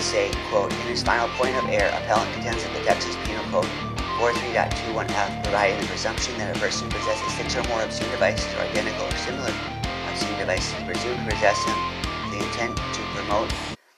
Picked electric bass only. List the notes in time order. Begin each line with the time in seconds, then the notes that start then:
Already playing: F1
0.33 D#1
0.48 D1
0.68 D1
0.87 D1
1.06 F1
1.44 G1
1.62 D1
1.79 D1
1.97 D1
2.15 G1
2.34 D1
2.53 D1
2.88 F1
3.26 D#1
3.41 D1
3.60 D1
3.79 D1
3.99 F1
4.34 G1
4.53 D1
4.71 D1
4.90 D1
5.09 G1
5.28 D1
5.44 D1
5.84 F1
6.18 D#1
6.37 D1
6.54 D1
6.73 D1
6.91 F1
7.28 D1
7.64 D1
7.84 D1
8.01 G1
8.19 D1
8.38 D1
8.74 F1
9.11 D#1
9.29 D1
9.47 D1
9.65 D1
9.84 F1
10.21 G1
10.39 D1
10.57 D1
10.76 D1
10.94 G1
11.13 D1
11.30 D1
11.67 F1
12.03 D#1
12.22 D1
12.42 D1
12.59 D1
12.77 F1
13.15 D1
13.50 D1
13.70 D1